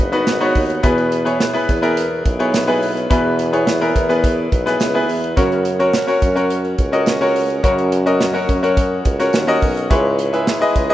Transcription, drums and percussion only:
0.13 closed hi-hat soft
0.27 snare loud
0.27 closed hi-hat medium
0.27 tambourine medium
0.55 kick medium
0.55 open hi-hat medium
0.70 closed hi-hat medium
0.83 kick loud
0.83 closed hi-hat medium
0.83 tambourine soft
0.98 closed hi-hat soft
1.12 closed hi-hat medium
1.12 tambourine soft
1.27 closed hi-hat soft
1.40 snare loud
1.40 closed hi-hat medium
1.40 tambourine medium
1.69 kick medium
1.69 closed hi-hat medium
1.69 tambourine medium
1.84 closed hi-hat soft
1.97 closed hi-hat medium
1.97 tambourine soft
2.25 kick medium
2.25 closed hi-hat medium
2.25 tambourine medium
2.40 closed hi-hat soft
2.54 snare loud
2.54 closed hi-hat medium
2.54 tambourine loud
2.83 open hi-hat medium
2.97 closed hi-hat soft
3.11 kick loud
3.11 closed hi-hat medium
3.11 tambourine soft
3.39 closed hi-hat medium
3.39 tambourine soft
3.54 closed hi-hat soft
3.67 snare loud
3.67 closed hi-hat medium
3.67 tambourine medium
3.82 closed hi-hat soft
3.96 kick medium
3.96 closed hi-hat medium
3.96 tambourine medium
4.11 closed hi-hat soft
4.24 kick medium
4.24 closed hi-hat loud
4.52 kick loud
4.52 closed hi-hat medium
4.52 tambourine medium
4.67 snare soft
4.67 closed hi-hat medium
4.80 snare loud
4.80 closed hi-hat medium
4.80 tambourine medium
5.09 open hi-hat medium
5.24 closed hi-hat soft
5.37 kick loud
5.37 closed hi-hat medium
5.37 tambourine soft
5.52 closed hi-hat soft
5.65 closed hi-hat medium
5.65 tambourine soft
5.80 closed hi-hat soft
5.93 snare loud
5.93 closed hi-hat medium
5.93 tambourine medium
6.08 closed hi-hat soft
6.22 kick medium
6.22 closed hi-hat medium
6.22 tambourine medium
6.37 closed hi-hat soft
6.50 closed hi-hat medium
6.50 tambourine soft
6.65 closed hi-hat soft
6.78 kick medium
6.78 closed hi-hat medium
6.78 tambourine medium
6.93 closed hi-hat medium
7.06 snare loud
7.06 closed hi-hat medium
7.06 tambourine loud
7.36 open hi-hat medium
7.36 tambourine soft
7.50 closed hi-hat soft
7.64 kick loud
7.64 closed hi-hat medium
7.64 tambourine soft
7.78 closed hi-hat soft
7.92 closed hi-hat medium
7.92 tambourine soft
8.07 closed hi-hat soft
8.21 snare loud
8.21 closed hi-hat medium
8.21 tambourine medium
8.49 kick medium
8.49 closed hi-hat medium
8.49 tambourine medium
8.64 closed hi-hat soft
8.77 kick medium
8.77 closed hi-hat medium
8.77 tambourine soft
9.05 kick medium
9.05 closed hi-hat medium
9.05 tambourine medium
9.20 snare soft
9.20 closed hi-hat medium
9.33 snare loud
9.33 closed hi-hat medium
9.33 tambourine loud
9.62 kick medium
9.62 open hi-hat medium
9.77 closed hi-hat soft
9.91 kick loud
9.91 closed hi-hat medium
9.91 tambourine soft
10.18 closed hi-hat medium
10.18 tambourine soft
10.34 closed hi-hat soft
10.47 snare loud
10.47 closed hi-hat medium
10.47 tambourine medium
10.62 closed hi-hat soft
10.76 kick medium
10.76 closed hi-hat medium
10.76 tambourine medium
10.90 closed hi-hat soft

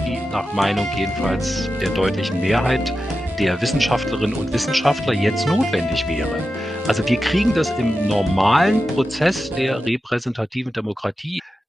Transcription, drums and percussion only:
0.00 high conga medium
0.15 high bongo soft
0.15 high conga soft
0.15 short guiro medium
0.31 high bongo medium
0.31 high conga soft
0.31 long guiro medium
0.47 high conga soft
0.62 high bongo medium
0.62 high conga medium
0.62 short guiro medium
0.77 high bongo soft
0.77 high conga soft
0.77 short guiro medium
0.93 high bongo medium
0.93 high conga soft
0.93 low conga medium
0.93 long guiro medium
1.09 high bongo soft
1.09 high conga soft
1.09 low conga medium
1.24 high bongo soft
1.24 low bongo medium
1.24 high conga medium
1.24 short guiro medium
1.40 high bongo soft
1.40 high conga medium
1.40 short guiro medium
1.55 high bongo medium
1.55 high conga soft
1.55 long guiro medium
1.71 high conga soft
1.86 high bongo medium
1.86 high conga medium
1.86 short guiro medium
2.02 high bongo soft
2.02 high conga soft
2.02 short guiro medium
2.17 high bongo medium
2.17 high conga soft
2.17 long guiro medium
2.33 high bongo soft
2.33 high conga soft
2.48 high bongo soft
2.48 low bongo medium
2.48 high conga medium
2.48 short guiro medium
2.64 high bongo soft
2.64 high conga soft
2.64 short guiro medium
2.79 high bongo medium
2.79 high conga soft
2.79 long guiro medium
2.95 high conga soft
3.10 high bongo medium
3.10 high conga loud
3.10 short guiro medium
3.26 high bongo soft
3.26 high conga soft
3.26 short guiro medium
3.41 high bongo medium
3.41 high conga soft
3.41 low conga medium
3.41 long guiro medium
3.57 high bongo soft
3.57 high conga soft
3.73 high bongo soft
3.73 low bongo medium
3.73 high conga medium
3.73 short guiro medium
3.88 high bongo soft
3.88 high conga medium
3.88 short guiro medium
4.04 high bongo medium
4.04 high conga soft
4.04 long guiro medium
4.20 high conga soft
4.35 high bongo medium
4.35 high conga medium
4.35 short guiro medium
4.51 high bongo soft
4.51 high conga soft
4.51 short guiro medium
4.67 high bongo medium
4.67 high conga soft
4.67 long guiro medium
4.83 high bongo soft
4.83 high conga soft
4.98 high bongo soft
4.98 low bongo medium
4.98 high conga medium
4.98 short guiro medium
5.14 high bongo soft
5.14 high conga soft
5.14 short guiro medium
5.30 high bongo medium
5.30 high conga soft
5.30 long guiro medium
5.46 high conga soft
5.60 high bongo medium
5.60 high conga medium
5.60 short guiro medium
5.76 high bongo soft
5.76 high conga soft
5.76 short guiro medium
5.92 high bongo medium
5.92 high conga soft
5.92 low conga medium
5.92 long guiro medium
6.08 high bongo soft
6.08 high conga soft
6.08 low conga medium
6.23 high bongo soft
6.23 low bongo medium
6.23 high conga medium
6.23 short guiro medium
6.39 high bongo soft
6.39 high conga medium
6.39 short guiro medium
6.54 high bongo medium
6.54 high conga soft
6.54 long guiro medium
6.70 high conga soft
6.85 high bongo medium
6.85 high conga medium
6.85 short guiro medium
7.01 high bongo soft
7.01 high conga soft
7.01 short guiro medium
7.17 high bongo medium
7.17 high conga soft
7.17 long guiro medium
7.32 high bongo soft
7.32 high conga soft
7.48 high bongo soft
7.48 low bongo medium
7.48 high conga medium
7.48 short guiro medium
7.64 high bongo soft
7.64 high conga soft
7.64 short guiro medium
7.79 high bongo medium
7.79 high conga soft
7.79 long guiro medium
7.95 high conga soft
8.11 high bongo medium
8.11 high conga loud
8.11 short guiro medium
8.26 high bongo medium
8.26 high conga loud
8.26 short guiro medium
8.42 long guiro medium
8.58 low bongo medium
8.74 low bongo medium
8.74 short guiro medium
8.89 low bongo medium
8.89 low conga medium
8.89 short guiro medium
9.05 high bongo medium
9.05 high conga soft
9.05 long guiro medium
9.20 high conga soft
9.36 high bongo medium
9.36 high conga medium
9.36 short guiro medium
9.51 high conga soft
9.51 short guiro medium
9.67 high bongo medium
9.67 high conga soft
9.67 long guiro medium
9.83 high bongo soft
9.83 high conga soft

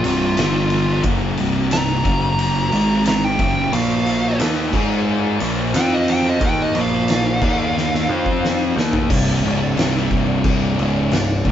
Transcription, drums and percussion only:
0.04 ride medium
0.37 snare loud
0.37 ride loud
0.70 ride medium
1.03 kick loud
1.03 ride loud
1.37 ride medium
1.71 snare loud
1.71 ride loud
2.05 kick loud
2.05 ride medium
2.39 ride loud
2.72 ride medium
3.06 snare loud
3.06 ride loud
3.39 kick loud
3.39 ride medium
3.73 ride loud
4.06 ride medium
4.40 snare loud
4.40 ride loud
4.73 kick loud
4.73 crash medium
5.40 ride medium
5.74 snare loud
5.74 ride loud
6.08 ride medium
6.41 kick loud
6.41 ride loud
6.75 ride medium
7.08 snare loud
7.08 ride medium
7.42 kick loud
7.42 crash medium
7.78 snare medium
7.94 snare medium
8.26 kick medium
8.45 snare medium
8.78 snare loud
8.93 floor tom medium
9.10 kick loud
9.10 crash loud
9.10 crash medium
9.44 crash medium
9.77 snare loud
9.77 crash medium
9.97 snare soft
10.11 kick medium
10.11 crash medium
10.44 kick loud
10.44 crash medium
10.79 crash medium
11.11 snare loud
11.11 crash medium
11.45 kick medium
11.45 crash medium

